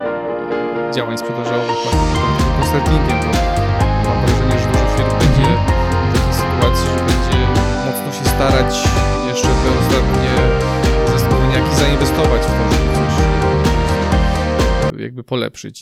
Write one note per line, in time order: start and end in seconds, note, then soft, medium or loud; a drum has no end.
0.00 0.23 A#3 medium
0.00 1.89 D4 medium
0.00 1.42 D5 medium
0.05 1.89 A#1 soft
0.05 1.89 A#2 soft
0.05 1.91 A#3 medium
0.05 0.23 D4 medium
0.05 1.91 F4 medium
0.05 0.24 F4 medium
0.05 0.24 A#4 medium
0.26 0.46 A#3 medium
0.26 0.46 D4 medium
0.26 0.47 F4 medium
0.26 0.47 G#4 medium
0.50 0.70 A#3 medium
0.50 0.70 D4 medium
0.50 0.70 F4 medium
0.50 0.70 G#4 loud
0.74 0.93 A#3 medium
0.74 0.93 D4 medium
0.74 0.94 F4 medium
0.74 0.94 A#4 medium
0.97 1.17 A#3 medium
0.97 1.17 D4 medium
0.97 1.17 F4 medium
0.97 1.17 A#4 medium
0.97 reverse cymbal medium
1.21 1.40 A#3 medium
1.21 1.41 D4 medium
1.21 1.41 F4 medium
1.21 1.41 A#4 medium
1.21 1.44 A#5 medium
1.45 1.64 A#3 medium
1.45 1.64 D4 medium
1.45 1.64 F4 medium
1.45 1.65 A#4 medium
1.45 1.89 F5 medium
1.68 1.87 A#3 medium
1.68 1.88 D4 medium
1.68 1.88 F4 medium
1.68 1.88 A#4 medium
1.68 1.91 A#5 medium
1.92 2.25 D#2 medium
1.92 2.16 D#3 medium
1.92 2.59 D#3 medium
1.92 5.64 D#3 medium
1.92 3.78 F3 medium
1.92 2.16 F3 medium
1.92 3.78 G3 medium
1.92 3.78 A#3 medium
1.92 2.17 A#3 medium
1.92 2.11 D#4 medium
1.92 2.16 D#4 medium
1.92 2.11 F4 medium
1.92 3.78 F4 medium
1.92 2.11 G4 medium
1.92 2.14 G4 medium
1.92 2.12 A#4 medium
1.92 2.14 A#5 medium
1.92 kick loud
1.92 closed hi-hat medium
1.92 crash medium
2.15 2.39 A#3 soft
2.15 2.34 D#4 medium
2.15 2.40 D#4 medium
2.15 2.34 F4 medium
2.15 2.39 G4 medium
2.15 2.35 G4 medium
2.15 2.35 A#4 medium
2.15 2.61 C6 medium
2.15 closed hi-hat medium
2.15 floor tom medium
2.28 2.39 D2 medium
2.38 2.83 D#2 medium
2.38 2.63 F3 medium
2.38 2.63 A#3 medium
2.38 2.57 D#4 medium
2.38 2.63 D#4 medium
2.38 2.58 F4 medium
2.38 2.58 G4 medium
2.38 2.59 C5 medium
2.38 kick loud
2.38 snare loud
2.38 closed hi-hat medium
2.42 2.61 G4 medium
2.62 2.86 A#3 soft
2.62 2.81 D#4 medium
2.62 2.87 D#4 medium
2.62 2.82 F4 medium
2.62 2.86 G4 medium
2.62 2.82 G4 medium
2.62 2.82 C5 medium
2.62 3.11 A#5 medium
2.62 closed hi-hat medium
2.62 floor tom medium
2.85 3.53 D#2 medium
2.85 3.10 D#3 medium
2.85 3.10 F3 medium
2.85 3.10 A#3 medium
2.85 3.05 D#4 medium
2.85 3.10 D#4 medium
2.85 3.05 F4 medium
2.85 3.05 G4 medium
2.85 3.08 G4 loud
2.85 3.05 A#4 loud
2.85 kick loud
2.85 closed hi-hat medium
3.09 3.33 A#3 soft
3.09 3.28 D#4 medium
3.09 3.34 D#4 medium
3.09 3.28 F4 medium
3.09 3.33 G4 medium
3.09 3.29 G4 medium
3.09 3.29 C5 medium
3.09 3.34 G5 medium
3.09 closed hi-hat medium
3.22 closed hi-hat medium
3.32 3.57 F3 medium
3.32 3.57 A#3 medium
3.32 3.51 D#4 medium
3.32 3.57 D#4 medium
3.32 3.52 F4 medium
3.32 3.52 G4 medium
3.32 3.55 G4 medium
3.32 3.52 C5 medium
3.32 3.82 F5 medium
3.32 kick loud
3.32 snare loud
3.32 closed hi-hat medium
3.56 3.79 G1 medium
3.56 3.81 A#3 soft
3.56 3.75 D#4 medium
3.56 3.81 D#4 medium
3.56 3.75 F4 medium
3.56 3.80 G4 medium
3.56 3.75 G4 medium
3.56 3.76 A#4 medium
3.56 closed hi-hat medium
3.69 floor tom medium
3.79 4.13 G#1 loud
3.79 4.47 G#2 medium
3.79 4.04 G#2 medium
3.79 4.04 D#3 medium
3.79 7.29 G#3 medium
3.79 4.04 G#3 medium
3.79 3.98 C4 medium
3.79 7.29 C4 medium
3.79 4.04 C4 medium
3.79 3.99 D#4 medium
3.79 4.03 D#4 medium
3.79 3.99 G#4 medium
3.79 4.02 G#4 loud
3.79 3.99 C5 loud
3.79 4.71 G#5 medium
3.79 kick loud
3.79 closed hi-hat medium
4.03 4.25 G#3 soft
4.03 4.22 C4 medium
4.03 4.26 C4 medium
4.03 4.22 D#4 medium
4.03 4.27 D#4 medium
4.03 4.27 G#4 medium
4.03 4.23 G#4 medium
4.03 4.23 C5 medium
4.03 closed hi-hat medium
4.03 floor tom medium
4.16 4.27 C2 medium
4.26 4.95 G#1 loud
4.26 4.50 G#3 medium
4.26 4.45 C4 medium
4.26 4.51 C4 medium
4.26 4.46 D#4 medium
4.26 4.50 D#4 medium
4.26 4.46 G#4 medium
4.26 4.49 G#4 medium
4.26 4.46 C5 medium
4.26 kick loud
4.26 snare loud
4.26 closed hi-hat medium
4.49 4.69 C4 medium
4.49 4.74 C4 medium
4.49 4.69 D#4 medium
4.49 4.74 D#4 medium
4.49 4.74 G#4 medium
4.49 4.69 G#4 medium
4.49 4.70 D#5 medium
4.49 closed hi-hat medium
4.49 floor tom medium
4.53 4.73 G#3 soft
4.73 4.97 G#2 medium
4.73 4.98 D#3 medium
4.73 4.98 G#3 medium
4.73 4.93 C4 loud
4.73 4.98 C4 medium
4.73 4.93 D#4 loud
4.73 4.97 D#4 medium
4.73 4.93 G#4 loud
4.73 4.96 G#4 loud
4.73 4.94 D5 loud
4.73 kick loud
4.73 closed hi-hat medium
4.97 5.20 G#1 loud
4.97 5.20 G#3 soft
4.97 5.16 C4 medium
4.97 5.21 C4 soft
4.97 5.17 D#4 medium
4.97 5.22 D#4 medium
4.97 5.21 G#4 medium
4.97 5.17 G#4 medium
4.97 5.17 C5 medium
4.97 closed hi-hat medium
5.10 closed hi-hat medium
5.20 5.43 A#1 medium
5.20 5.45 G#3 medium
5.20 5.39 C4 medium
5.20 5.45 C4 medium
5.20 5.40 D#4 medium
5.20 5.44 D#4 medium
5.20 5.40 G#4 medium
5.20 5.43 G#4 medium
5.20 5.40 D5 medium
5.20 kick loud
5.20 snare loud
5.20 closed hi-hat medium
5.44 5.66 G1 medium
5.44 5.67 G#3 medium
5.44 5.63 C4 medium
5.44 5.67 C4 soft
5.44 5.63 D#4 medium
5.44 5.68 D#4 medium
5.44 5.68 G#4 medium
5.44 5.63 G#4 medium
5.44 5.64 D5 medium
5.44 5.67 A#5 medium
5.44 closed hi-hat medium
5.57 floor tom medium
5.67 6.01 F1 loud
5.67 5.91 F3 medium
5.67 7.31 F3 medium
5.67 5.86 C4 medium
5.67 5.92 C4 medium
5.67 5.86 F4 medium
5.67 5.91 F4 medium
5.67 5.87 G#4 medium
5.67 5.90 G#4 loud
5.67 5.87 C5 loud
5.67 6.62 A#5 medium
5.67 kick loud
5.67 closed hi-hat medium
5.90 6.09 C4 medium
5.90 6.10 F4 medium
5.90 6.15 F4 medium
5.90 6.15 G#4 medium
5.90 6.10 G#4 medium
5.90 6.10 A#4 medium
5.90 closed hi-hat medium
5.90 floor tom medium
5.94 6.15 C4 medium
6.03 6.14 G1 medium
6.14 6.59 F1 loud
6.14 6.38 F3 medium
6.14 6.33 C4 medium
6.14 6.39 C4 medium
6.14 6.34 F4 medium
6.14 6.38 F4 medium
6.14 6.34 G#4 medium
6.14 6.36 G#4 medium
6.14 6.34 C5 medium
6.14 kick loud
6.14 snare loud
6.14 closed hi-hat loud
6.14 tambourine medium
6.37 6.57 C4 medium
6.37 6.61 C4 medium
6.37 6.57 F4 medium
6.37 6.62 F4 medium
6.37 6.61 G#4 medium
6.37 6.57 G#4 medium
6.37 6.58 C5 medium
6.37 closed hi-hat medium
6.37 floor tom medium
6.61 7.29 F1 loud
6.61 6.85 F3 medium
6.61 6.80 C4 loud
6.61 6.85 C4 medium
6.61 6.80 F4 medium
6.61 6.86 F4 loud
6.61 6.81 G#4 medium
6.61 6.84 G#4 loud
6.61 6.81 C5 loud
6.61 7.32 C6 loud
6.61 kick loud
6.61 closed hi-hat medium
6.85 7.04 C4 medium
6.85 7.08 C4 medium
6.85 7.04 F4 medium
6.85 7.09 F4 medium
6.85 7.09 G#4 medium
6.85 7.04 G#4 medium
6.85 7.05 D#5 medium
6.85 closed hi-hat medium
6.98 closed hi-hat medium
7.08 7.32 F3 medium
7.08 7.27 C4 medium
7.08 7.33 C4 medium
7.08 7.27 F4 medium
7.08 7.33 F4 medium
7.08 7.28 G#4 medium
7.08 7.31 G#4 medium
7.08 7.28 C5 medium
7.08 kick loud
7.08 snare loud
7.08 closed hi-hat medium
7.08 tambourine medium
7.32 7.54 G1 loud
7.32 7.54 G2 medium
7.32 9.42 D3 medium
7.32 9.42 G3 medium
7.32 7.55 G3 soft
7.32 7.54 B3 medium
7.32 7.55 B3 medium
7.32 9.42 B3 medium
7.32 7.55 D4 medium
7.32 7.56 D4 medium
7.32 7.55 G4 medium
7.32 7.56 B4 medium
7.32 9.16 B5 medium
7.32 kick loud
7.32 closed hi-hat medium
7.44 floor tom medium
7.55 7.72 G1 loud
7.55 7.71 G2 loud
7.55 7.72 G2 loud
7.55 7.72 D3 loud
7.55 7.72 G3 medium
7.55 7.72 B3 medium
7.55 7.72 B3 loud
7.55 7.72 D4 medium
7.55 7.73 D4 loud
7.55 7.72 G4 medium
7.55 7.73 G4 loud
7.55 7.73 B4 medium
7.55 kick loud
7.55 snare loud
7.55 crash medium
8.26 8.42 G1 loud
8.26 8.44 G3 loud
8.26 8.42 B3 loud
8.26 8.43 B3 loud
8.26 8.42 D4 loud
8.26 8.43 D4 loud
8.26 8.42 G4 loud
8.26 8.43 G4 loud
8.26 8.43 B4 loud
8.26 kick loud
8.26 snare loud
8.49 8.66 G1 loud
8.49 8.65 G2 loud
8.49 8.65 D3 loud
8.49 8.66 G3 loud
8.49 8.65 B3 loud
8.49 8.66 B3 loud
8.49 8.66 D4 loud
8.49 8.66 G4 loud
8.49 8.66 D5 loud
8.49 kick loud
8.49 snare loud
8.84 8.95 G1 loud
8.84 8.94 G3 loud
8.84 8.94 B3 loud
8.84 8.95 B3 loud
8.84 8.94 D4 loud
8.84 8.95 D4 loud
8.84 8.94 G4 loud
8.84 8.95 G4 loud
8.84 8.95 D5 loud
8.84 kick loud
8.84 snare loud
8.95 9.13 G1 loud
8.95 9.12 G3 loud
8.95 9.12 B3 medium
8.95 9.13 B3 loud
8.95 9.12 D4 loud
8.95 9.14 D4 loud
8.95 9.13 G4 medium
8.95 9.14 G4 loud
8.95 9.45 B4 loud
8.95 9.13 D5 loud
8.95 kick loud
8.95 snare loud
8.95 crash medium
9.43 9.76 C2 loud
9.43 9.67 C3 medium
9.43 13.15 C3 medium
9.43 10.10 C3 medium
9.43 14.90 D#3 medium
9.43 14.90 G3 medium
9.43 9.67 G3 loud
9.43 9.62 A#3 medium
9.43 13.15 A#3 medium
9.43 9.67 A#3 medium
9.43 9.62 C4 medium
9.43 13.15 D#4 medium
9.43 9.62 D#4 medium
9.43 9.92 D#4 medium
9.43 9.67 D#4 medium
9.43 9.62 G4 medium
9.43 9.65 G4 medium
9.43 9.63 A#4 loud
9.43 kick loud
9.43 crash medium
9.43 ride medium
9.66 9.85 A#3 medium
9.66 9.90 A#3 medium
9.66 9.85 C4 medium
9.66 9.86 D#4 medium
9.66 9.91 D#4 medium
9.66 9.90 G4 medium
9.66 9.86 G4 medium
9.66 9.86 C5 medium
9.66 floor tom medium
9.66 ride medium
9.79 9.90 A#1 medium
9.89 10.34 C2 loud
9.89 10.13 C3 medium
9.89 10.14 G3 medium
9.89 10.08 A#3 medium
9.89 10.14 A#3 loud
9.89 10.09 C4 medium
9.89 10.09 D#4 medium
9.89 10.14 D#4 medium
9.89 10.09 G4 medium
9.89 10.39 G4 medium
9.89 10.12 G4 loud
9.89 10.09 A#4 medium
9.89 kick loud
9.89 snare loud
9.89 ride medium
10.12 10.32 A#3 medium
10.12 10.32 C4 medium
10.12 10.32 D#4 medium
10.12 10.38 D#4 medium
10.12 10.37 G4 medium
10.12 10.32 G4 medium
10.12 10.33 A#4 medium
10.12 floor tom medium
10.12 ride medium
10.17 10.37 A#3 soft
10.26 snare soft
10.36 11.04 C2 loud
10.36 10.60 G3 medium
10.36 10.55 A#3 loud
10.36 10.61 A#3 medium
10.36 10.55 C4 medium
10.36 10.55 D#4 medium
10.36 10.61 D#4 medium
10.36 10.56 G4 medium
10.36 10.58 G4 medium
10.36 10.85 A#4 medium
10.36 10.56 C5 loud
10.36 kick loud
10.36 ride medium
10.60 10.79 A#3 medium
10.60 10.83 A#3 soft
10.60 10.79 C4 medium
10.60 10.79 D#4 medium
10.60 10.84 D#4 soft
10.60 10.84 G4 medium
10.60 10.80 G4 medium
10.60 10.80 C5 medium
10.60 ride medium
10.83 11.07 C3 medium
10.83 11.08 G3 loud
10.83 11.02 A#3 medium
10.83 11.08 A#3 medium
10.83 11.03 C4 medium
10.83 11.03 D#4 medium
10.83 11.07 D#4 medium
10.83 11.03 G4 medium
10.83 11.06 G4 loud
10.83 11.03 A#4 medium
10.83 11.32 A#4 loud
10.83 kick loud
10.83 snare loud
10.83 ride medium
11.07 11.30 A#1 medium
11.07 11.26 A#3 medium
11.07 11.31 A#3 medium
11.07 11.26 C4 medium
11.07 11.26 D#4 medium
11.07 11.31 D#4 medium
11.07 11.31 G4 medium
11.07 11.26 G4 medium
11.07 11.27 A#4 medium
11.07 ride medium
11.19 floor tom medium
11.30 11.64 C2 loud
11.30 11.54 C3 medium
11.30 11.97 C3 medium
11.30 11.55 G3 medium
11.30 11.49 A#3 medium
11.30 11.55 A#3 loud
11.30 11.50 C4 medium
11.30 11.50 D#4 medium
11.30 11.54 D#4 medium
11.30 11.50 G4 medium
11.30 11.56 G4 medium
11.30 11.53 G4 loud
11.30 11.50 C5 loud
11.30 kick loud
11.30 ride medium
11.54 11.73 A#3 medium
11.54 11.77 A#3 medium
11.54 11.73 C4 medium
11.54 11.73 D#4 medium
11.54 11.78 D#4 medium
11.54 12.76 D#4 medium
11.54 11.78 G4 medium
11.54 11.73 G4 medium
11.54 11.74 A#4 medium
11.54 floor tom medium
11.54 ride medium
11.66 11.78 D#2 medium
11.77 12.45 C2 loud
11.77 12.01 C3 loud
11.77 12.01 G3 medium
11.77 11.96 A#3 medium
11.77 12.02 A#3 medium
11.77 11.96 C4 medium
11.77 11.96 D#4 medium
11.77 12.01 D#4 loud
11.77 11.97 G4 medium
11.77 11.99 G4 loud
11.77 11.97 A#4 medium
11.77 kick loud
11.77 snare loud
11.77 ride medium
12.00 12.20 A#3 medium
12.00 12.24 A#3 medium
12.00 12.20 C4 medium
12.00 12.20 D#4 medium
12.00 12.25 D#4 medium
12.00 12.24 G4 medium
12.00 12.20 G4 medium
12.00 12.21 A#4 medium
12.00 floor tom medium
12.00 ride medium
12.13 snare soft
12.24 12.48 G3 medium
12.24 12.43 A#3 loud
12.24 12.48 A#3 medium
12.24 12.43 C4 loud
12.24 12.43 D#4 loud
12.24 12.48 D#4 medium
12.24 12.43 G4 loud
12.24 12.46 G4 medium
12.24 12.44 A#4 loud
12.24 kick loud
12.24 ride medium
12.47 12.70 C2 loud
12.47 12.66 A#3 medium
12.47 12.71 A#3 medium
12.47 12.66 C4 medium
12.47 12.67 D#4 medium
12.47 12.72 D#4 medium
12.47 12.71 G4 medium
12.47 12.67 G4 medium
12.47 12.67 C5 medium
12.47 ride medium
12.71 12.93 D2 loud
12.71 12.95 C3 medium
12.71 12.95 G3 medium
12.71 12.90 A#3 medium
12.71 12.95 A#3 medium
12.71 12.90 C4 medium
12.71 12.90 D#4 medium
12.71 12.95 D#4 loud
12.71 12.90 G4 medium
12.71 12.93 G4 loud
12.71 13.19 G4 loud
12.71 12.91 A#4 medium
12.71 kick loud
12.71 snare loud
12.71 ride medium
12.94 13.17 D2 medium
12.94 13.13 A#3 medium
12.94 13.18 A#3 medium
12.94 13.13 C4 medium
12.94 13.14 D#4 medium
12.94 13.18 D#4 medium
12.94 13.18 G4 medium
12.94 13.14 G4 medium
12.94 13.14 C5 medium
12.94 ride medium
13.07 floor tom medium
13.17 13.51 D#2 loud
13.17 13.41 D#3 medium
13.17 13.85 D#3 medium
13.17 13.36 G3 loud
13.17 13.42 G3 loud
13.17 13.37 A#3 medium
13.17 13.42 A#3 loud
13.17 14.90 A#3 medium
13.17 13.37 D#4 medium
13.17 13.42 D#4 medium
13.17 13.37 G4 medium
13.17 13.40 G4 loud
13.17 13.68 G4 medium
13.17 13.37 A#4 loud
13.17 kick loud
13.17 ride medium
13.41 13.60 G3 medium
13.41 13.60 A#3 medium
13.41 13.65 A#3 soft
13.41 13.61 D#4 medium
13.41 13.65 D#4 medium
13.41 13.65 G4 medium
13.41 13.61 G4 medium
13.41 13.61 C5 medium
13.41 floor tom medium
13.41 ride medium
13.53 13.64 D2 medium
13.64 14.09 D#2 loud
13.64 13.88 D#3 loud
13.64 13.83 G3 medium
13.64 13.89 G3 loud
13.64 13.84 A#3 medium
13.64 13.89 A#3 loud
13.64 13.84 D#4 medium
13.64 13.88 D#4 loud
13.64 13.84 G4 medium
13.64 13.86 G4 loud
13.64 14.13 A#4 loud
13.64 13.84 A#4 medium
13.64 kick loud
13.64 snare loud
13.64 ride medium
13.87 14.07 G3 medium
13.87 14.07 A#3 medium
13.87 14.12 A#3 medium
13.87 14.07 D#4 medium
13.87 14.13 D#4 medium
13.87 14.12 G4 medium
13.87 14.07 G4 medium
13.87 14.08 C5 medium
13.87 floor tom medium
13.87 ride medium
14.01 snare soft
14.11 14.79 D#2 loud
14.11 14.30 G3 loud
14.11 14.35 G3 medium
14.11 14.30 A#3 medium
14.11 14.36 A#3 medium
14.11 14.31 D#4 medium
14.11 14.35 D#4 medium
14.11 14.31 G4 loud
14.11 14.31 C5 loud
14.11 14.59 C5 loud
14.11 kick loud
14.11 ride medium
14.15 14.34 G4 medium
14.34 14.54 G3 medium
14.34 14.54 A#3 medium
14.34 14.59 A#3 medium
14.34 14.54 D#4 medium
14.34 14.60 D#4 medium
14.34 14.59 G4 medium
14.34 14.54 G4 medium
14.34 14.54 C5 medium
14.34 ride medium
14.58 14.83 D#3 medium
14.58 14.77 G3 medium
14.58 14.83 G3 loud
14.58 14.77 A#3 medium
14.58 14.83 A#3 medium
14.58 14.78 D#4 medium
14.58 14.83 D#4 loud
14.58 14.78 G4 medium
14.58 14.81 G4 loud
14.58 14.78 C5 medium
14.58 14.90 C5 loud
14.58 kick loud
14.58 snare loud
14.58 ride medium
14.81 14.90 D2 medium
14.81 14.90 G3 medium
14.81 14.90 A#3 medium
14.81 14.90 D#4 medium
14.81 14.90 G4 medium
14.81 14.90 C5 medium
14.81 ride medium
14.85 14.90 A#3 medium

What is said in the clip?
E, działań sprzedażowych, marketingowych, takim konsultingiem, bo, bo mam wrażenie, że dużo firm będzie mhm. w takiej sytuacji, że będzie mocno się starać jeszcze te ostatnie zaskórniaki zainwestować w to, żeby coś, żeby coś e, jakby polepszyć.